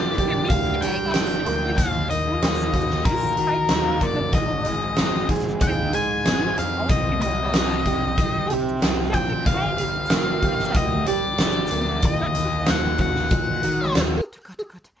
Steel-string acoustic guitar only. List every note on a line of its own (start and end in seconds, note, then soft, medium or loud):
0.00 0.82 G2 medium
0.00 1.14 G3 medium
0.00 1.45 A#3 medium
0.19 0.81 G4 medium
0.51 1.13 D4 medium
0.82 1.78 G4 medium
1.15 1.78 D4 medium
1.46 1.78 A#3 medium
1.78 2.09 D#3 medium
2.10 3.70 D#3 medium
2.43 4.01 A#3 medium
2.75 3.37 F#4 medium
3.07 3.70 D#4 medium
3.39 4.34 F#4 medium
3.71 5.61 D#4 medium
4.02 4.34 A#3 medium
4.34 5.94 G#2 medium
4.66 6.26 G#3 medium
4.98 6.57 C4 medium
5.30 5.92 G#4 medium
5.62 6.26 D#4 medium
5.93 6.90 G#4 medium
6.27 6.90 D#4 medium
6.58 6.90 C4 medium
6.90 8.50 C3 medium
7.22 8.83 G3 medium
7.55 9.14 C4 medium
7.86 8.49 G4 medium
8.19 8.82 D#4 medium
8.50 9.47 G4 medium
8.83 9.47 D#4 medium
9.16 9.47 C4 medium
9.47 11.07 G2 medium
9.80 11.40 G3 medium
10.12 11.70 A#3 medium
10.44 11.06 G4 medium
11.08 12.04 G4 medium
11.40 12.04 D4 medium
11.72 12.03 A#3 medium
12.04 12.35 D#3 medium
12.36 13.96 D#3 medium
12.68 14.21 A#3 medium
13.00 13.62 F#4 medium
13.32 13.94 D#4 medium
13.64 14.21 F#4 medium
13.95 14.21 D#4 medium